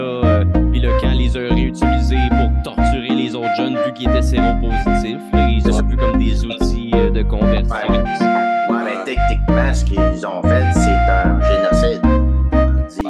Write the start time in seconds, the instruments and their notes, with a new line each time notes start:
0.22 sub bass F2, synth pluck F3 A#3 D#4, soft synth lead D#5
0.54 sub bass A#1, synth pluck F3 A#3 D#4
0.86 soft synth lead C5
1.03 sub bass A#1, synth pluck F3 A#3 D#4
1.50 sub bass G1, synth pluck F3 A#3 D#4
1.81 sub bass C2, synth pluck A#3 C4 D#4, soft synth lead F5
2.14 soft synth lead G5
2.31 sub bass C2, synth pluck A#3 C4 D#4, soft synth lead F5
2.77 sub bass A#1, synth pluck A#3 C4 D#4, soft synth lead F5
3.09 synth pluck A#3 C4 D#4
3.42 soft synth lead F5
3.58 synth pluck A#3 C4 D#4
3.73 soft synth lead D5
4.05 sub bass C2, synth pluck A#3 C4 D#4, soft synth lead D#5
4.37 sub bass F1, synth pluck G#3 C4 F4, soft synth lead F5
4.69 soft synth lead G5
4.86 sub bass F1, synth pluck G#3 C4 F4, soft synth lead F5
5.33 sub bass C2, synth pluck G#3 C4 F4, soft synth lead F5
5.64 sub bass G#1, synth pluck G#3 C4 F4
5.97 soft synth lead C5
6.13 sub bass G#1, synth pluck G#3 C4 F4
6.60 sub bass F1, synth pluck G#3 C4 F4
6.92 sub bass G1, synth pluck G3 A#3 F4, soft synth lead A#4
7.41 sub bass G1, synth pluck G3 A#3 F4, soft synth lead D5
7.88 sub bass F1, synth pluck G3 A#3 F4, soft synth lead D5
8.05 soft synth lead G5
8.20 synth pluck G3 A#3 F4, soft synth lead F5
8.69 synth pluck G3 A#3 F4
9.16 sub bass G1, soft synth lead F5
9.48 sub bass A#1, synth pluck F3 A#3 D#4, soft synth lead D5
9.97 sub bass A#1, synth pluck F3 A#3 D#4, soft synth lead D#5
10.43 sub bass F2, synth pluck F3 A#3 D#4, soft synth lead D#5
10.61 soft synth lead G5
10.75 sub bass A#1, synth pluck F3 A#3 D#4, soft synth lead F5
11.24 sub bass A#1, synth pluck F3 A#3 D#4
11.40 soft synth lead D#5
11.71 sub bass G1, synth pluck F3 A#3 D#4
12.03 sub bass C2, synth pluck A#3 C4 D#4, soft synth lead C5
12.52 sub bass C2, synth pluck A#3 C4 D#4, soft synth lead D#5